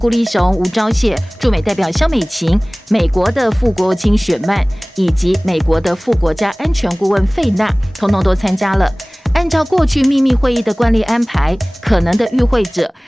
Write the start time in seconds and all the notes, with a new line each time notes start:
0.00 cabasa
0.13 closed hi-hat, cabasa
0.26 cabasa, low woodblock
0.39 kick, cabasa
0.52 cabasa
0.65 closed hi-hat, cabasa
0.78 cabasa
0.91 kick, cabasa
1.05 cabasa
1.17 closed hi-hat, mid tom, cabasa, low woodblock
1.31 cabasa
1.43 kick, cabasa
1.57 mid tom, cabasa
1.69 closed hi-hat, cabasa
1.83 cabasa
1.95 kick, cabasa
2.09 cabasa
2.21 closed hi-hat, cabasa, low woodblock
2.35 cabasa
2.48 kick, cabasa
2.61 cabasa
2.74 closed hi-hat, cabasa
2.87 cabasa
3.00 kick, cabasa
3.13 cabasa
3.26 closed hi-hat, mid tom, cabasa, low woodblock
3.39 cabasa
3.52 kick, cabasa
3.65 mid tom, cabasa
3.78 closed hi-hat, cabasa
3.92 cabasa, low woodblock
4.04 kick, cabasa
4.18 cabasa
4.30 closed hi-hat, cabasa
4.44 cabasa, low woodblock
4.56 kick, cabasa
4.70 cabasa
4.82 closed hi-hat, cabasa
4.96 cabasa
5.08 kick, cabasa
5.22 cabasa
5.34 closed hi-hat, mid tom, cabasa, low woodblock
5.48 cabasa
5.60 kick, cabasa
5.74 mid tom, cabasa
5.87 closed hi-hat, cabasa
6.00 cabasa
6.13 kick, cabasa
6.26 cabasa
6.39 closed hi-hat, cabasa, low woodblock
6.52 cabasa
6.65 kick, cabasa
6.78 cabasa
6.91 closed hi-hat, cabasa
7.05 cabasa
7.17 kick, cabasa
7.31 cabasa
7.43 closed hi-hat, mid tom, cabasa, low woodblock
7.57 cabasa
7.69 kick, cabasa
7.83 mid tom, cabasa
7.95 closed hi-hat, cabasa
8.09 mid tom, cabasa, low woodblock
8.21 kick, cabasa
8.35 cabasa
8.48 closed hi-hat, cabasa
8.61 cabasa, low woodblock
8.74 kick, cabasa
8.87 cabasa
9.00 closed hi-hat, cabasa
9.13 cabasa
9.26 kick, cabasa
9.39 cabasa
9.52 closed hi-hat, mid tom, cabasa, low woodblock
9.65 cabasa
9.78 kick, cabasa
9.92 mid tom, cabasa
10.04 closed hi-hat, cabasa
10.18 cabasa
10.30 kick, cabasa
10.44 cabasa
10.56 closed hi-hat, cabasa, low woodblock
10.70 cabasa
10.82 kick, cabasa
10.96 cabasa
11.08 closed hi-hat, cabasa
11.22 cabasa
11.34 kick, cabasa
11.48 cabasa
11.61 closed hi-hat, mid tom, cabasa, low woodblock
11.74 cabasa
11.87 kick, cabasa
12.00 mid tom, cabasa
12.13 closed hi-hat, cabasa
12.26 cabasa, low woodblock
12.39 kick, cabasa
12.52 cabasa
12.65 closed hi-hat, cabasa
12.79 cabasa, low woodblock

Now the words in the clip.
顾立雄、吴钊燮、驻美代表萧美琴、美国的副国务卿雪曼以及美国的副国家安全顾问费纳，通通都参加了。按照过去秘密会议的惯例安排，可能的与会者